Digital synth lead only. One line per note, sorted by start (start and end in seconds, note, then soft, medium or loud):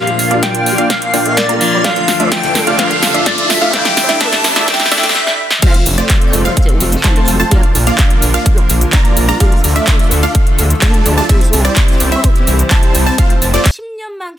0.00 0.44 F5 loud
0.43 0.91 G5 loud
0.90 1.39 F5 loud
1.37 1.60 D5 medium
1.61 1.86 D5 medium
1.84 2.31 F5 loud
2.31 2.80 G5 loud
2.79 3.27 F5 loud
3.26 3.51 D5 loud
3.50 3.75 E5 loud
3.73 4.22 G5 loud
4.21 4.67 A5 loud
4.68 5.17 G5 loud
5.15 5.39 E5 loud